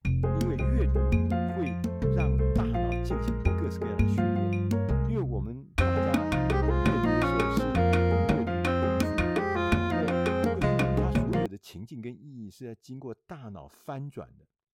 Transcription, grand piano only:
X:1
M:4/4
L:1/8
Q:1/4=168
K:Fm
V:1 name="Grand piano"
z [A,Ac]2 [A,Ac]2 [A,Ac]2 [F,Ff] | [F,Ff]2 [=A,=Ac] [A,Ac]2 [A,Ac]2 [F,Ff]- | [F,Ff] [A,AB]2 [A,AB]2 [A,AB]2 [F,Ff] | [F,Ff]2 [B,Bd] [A,AB] z4 |
z [A,Ac]2 [F,Ff] [A,Ac] [A,Ac]2 [F,Ff] | [F,Ff] [A,AB]2 [F,Ff] [F,Ff] [A,AB]2 [F,Ff]- | [F,Ff] [A,Ac]2 [F,Ff] [A,Ac] [A,Ac]2 [F,Ff] | [F,Ff] [A,Ac]2 [F,Ff] [F,Ff] [A,Ac]2 [F,Ff] |]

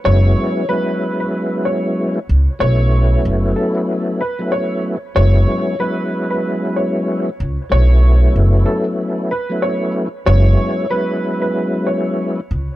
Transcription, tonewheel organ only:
X:1
M:4/4
L:1/16
Q:"Swing 16ths" 1/4=94
K:F#m
V:1 name="Tonewheel organ"
[F,G,B,CE]4 [F,G,B,CE]8- [F,G,B,CE] z3 | [F,A,B,CE]8- [F,A,B,CE]2 z [F,A,B,CE]4 z | [F,G,B,CE]4 [F,G,B,CE]8- [F,G,B,CE] z3 | [F,A,B,CE]8- [F,A,B,CE]2 z [F,A,B,CE]4 z |
[F,G,B,CE]4 [F,G,B,CE]8- [F,G,B,CE] z3 |]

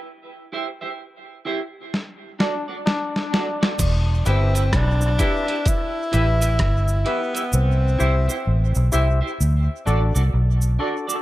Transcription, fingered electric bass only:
X:1
M:4/4
L:1/16
Q:"Swing 16ths" 1/4=64
K:Em
V:1 name="Fingered electric bass" clef=bass
z16 | E,,,2 G,,,2 B,,,2 z4 A,,,2 G,,,2 z2 | C,,2 C,, z A,,, B,,, C,, z D,, z A,,, C,, B,,,2 z2 |]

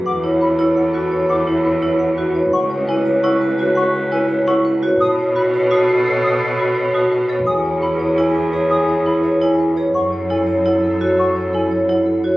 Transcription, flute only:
X:1
M:7/8
L:1/8
Q:1/4=170
K:Emix
V:1 name="Flute"
d' z b z4 | d' z b z4 | [K:C#m] c' z g z c' z2 | c' z g z c' z2 |
d' z b z d' z2 | d' z b z d' z2 | d' z b z4 | d' z b z4 |
c' z g z4 | c' z g z4 |]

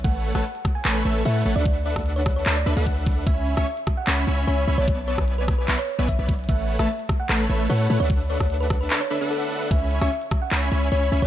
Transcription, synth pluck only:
X:1
M:4/4
L:1/16
Q:1/4=149
K:Bdor
V:1 name="Synth pluck"
f2 z f2 z2 g z4 e2 z d- | d z d2 z c z c z d2 z f z3 | e2 z e2 z2 f z4 c2 z c- | c z c2 z B z B z c2 z e z3 |
e2 z e2 z2 f z4 c2 z c- | c z c2 z B z B z c2 z A z3 | e2 z e2 z2 f z4 c2 z c |]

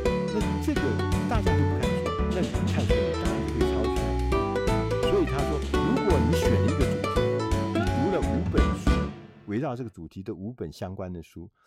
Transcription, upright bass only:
X:1
M:4/4
L:1/16
Q:"Swing" 1/4=169
K:D
V:1 name="Upright bass" clef=bass
D,,4 E,,4 F,,4 G,,4 | F,,4 E,,4 D,,4 F,,4 | E,,4 D,,4 C,,4 B,,,4 | G,,,4 A,,,4 B,,,4 C,,4 |
D,,4 E,,4 F,,4 G,,4 | A,,4 G,,4 F,,2 z2 E,,4 | D,, z2 D,,2 z8 z3 |]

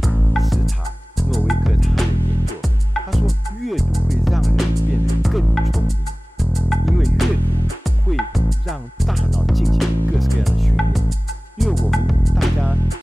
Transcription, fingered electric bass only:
X:1
M:4/4
L:1/16
Q:1/4=92
K:Am
V:1 name="Fingered electric bass" clef=bass
A,,,3 A,,, z3 E,,,8 z | z3 A,,, z3 E,,,3 A,,,6 | A,,,3 A,,, z3 E,,,8 z | z3 A,,, z3 E,,,3 A,,,4 C,,2 |
A,,,3 A,,, z3 E,,,8 z |]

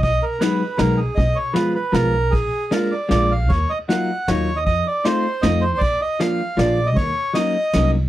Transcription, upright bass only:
X:1
M:3/4
L:1/8
Q:"Swing" 1/4=156
K:Ebm
V:1 name="Upright bass" clef=bass
=B,,, z3 B,,,2 | C,, z3 C,,2 | B,,, z3 B,,,2 | E,, z3 E,,2 |
F,, z3 F,,2 | B,,, z3 B,,,2 | E,, z3 =C,,2 |]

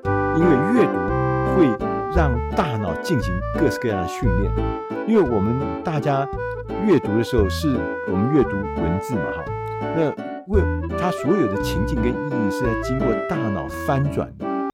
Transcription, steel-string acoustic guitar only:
X:1
M:3/4
L:1/8
Q:1/4=171
K:C
V:1 name="Steel-string acoustic guitar"
z2 [G,B,DF] z [G,B,DF] z | z2 [G,B,CE] z [G,A,^CE] z | [K:D] z2 [A,B,DF] z [A,B,DF] z | z2 [A,B,DF] z [A,B,DF] z |
z2 [A,CEG] z [A,CEG] z | z2 [A,CEG] z [A,CEG] z | z2 [A,CEG] z [A,CEG] z | z2 [A,CEG] z [A,CEG] z |
z2 [A,CDF] z [A,CDF] z | z2 [A,CDF] z [A,CDF] z | z2 [G,B,DE] z [G,B,DE] z | z2 [G,B,DE] z [G,B,DE] z |
z2 [G,A,CE] z [G,A,CE] z | z2 [G,A,CE] z [G,A,CE] z |]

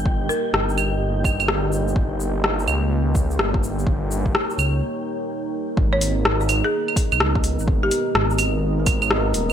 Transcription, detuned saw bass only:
X:1
M:4/4
L:1/16
Q:"Swing 16ths" 1/4=126
K:G#m
V:1 name="Detuned saw bass" clef=bass
=G,,,2 z2 G,,,8- G,,,2 G,,,2 | =G,,,6 C,,6 G,,,4- | =G,,,4 z2 C,,2 z8 | G,,,6- G,,, z4 B,,, C,,3 G,,,- |
G,,,2 z2 G,,,8- G,,,2 D,,,2 |]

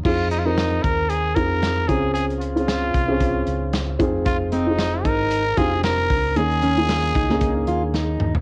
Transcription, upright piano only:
X:1
M:4/4
L:1/16
Q:"Swing 16ths" 1/4=114
K:Fm
V:1 name="Upright piano"
[CEFA]2 z [CEFB]4- [CEFB] z2 [CEFA]4 [CDFA]2- | [CDFA]2 z [CDFA]3 z [CDFA]6 z [CEFA]2- | [CEFA]2 z [CEFA]4- [CEFA] z2 [CEFG]4- [CEFG] z | [B,DEA]2 z [B,DEF]3 z [B,DEA]6 z3 |]
V:2 name="Upright piano" clef=bass
z12 z2 D,2- | D,4 z12 | z16 | E,6 z8 z2 |]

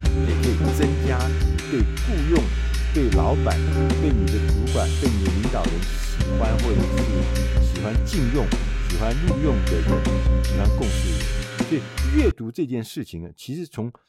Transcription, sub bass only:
X:1
M:4/4
L:1/8
Q:"Swing 16ths" 1/4=78
K:Bbdor
V:1 name="Sub bass" clef=bass
E,,4 z B,,,3 | E,,4 E,, E,, E,,,2 | B,,,4 z F,,,3 | B,,,4 B,,, F,,, z D,, |]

